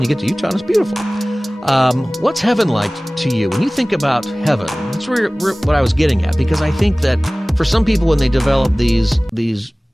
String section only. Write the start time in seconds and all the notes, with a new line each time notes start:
Already playing: D#4
0.05 G#3 B4
1.91 E3 C#4
3.77 G#3 D#4
5.63 G3 D#4 A#4
7.49 G#3 B4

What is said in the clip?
you get to Utah and it's beautiful. Um, what's heaven like to you when you think about heaven? That's where, where, what I was getting at because I think that for some people when they develop these these